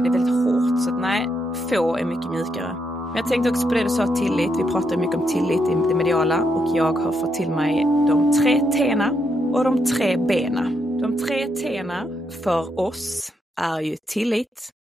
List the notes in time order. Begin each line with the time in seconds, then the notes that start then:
Already playing: E2 B3
3.25 B3
4.30 D4
4.46 E4
4.59 F#4
4.73 E4
4.84 E4
4.96 F#4
5.07 E4
5.18 E4
5.32 D4
5.46 F#4
6.30 E4
7.54 D4
8.58 C#4
9.27 B3
12.19 E2